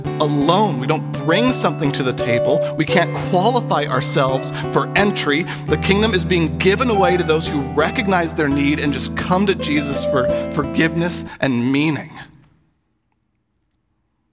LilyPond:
<<
  \new Staff \with { instrumentName = "Steel-string acoustic guitar" } { \time 4/4 \key d \mixolydian \tempo 4 = 85 r4. d''16 fis''16 e''4 d''8. r16 | c''4. c''8 e''4. r8 | r4. e''16 g''16 fis''4 e''8. r16 | r4. c''16 e''16 d''8 c''4 r8 | }
  \new Staff \with { instrumentName = "Nylon-string guitar" } { \time 4/4 \key d \mixolydian << { <a c' fis'>8 c'4. fis'8 <c' fis'>8 fis'4 | fis'8 c'4. fis'8 <c' fis'>8 fis'4 | g'8 g4. d'8 <g d' g'>8 g'4 | e'8 a4. c'8 <a c' e'>8 e'4 | } \\ { d1 | d1 | e,1 | e,1 | } >> }
>>